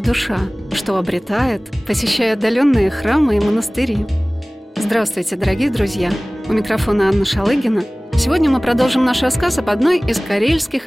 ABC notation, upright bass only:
X:1
M:4/4
L:1/16
Q:"Swing 16ths" 1/4=89
K:G#m
V:1 name="Upright bass" clef=bass
G,,,3 F,,, z2 G,,,2 G,,,2 z6 | D,,3 C,, z2 D,,2 D,,2 z6 | G,,,3 F,,, z2 G,,,2 G,,,2 z6 | D,,3 C,, z2 D,,2 D,,2 z6 |]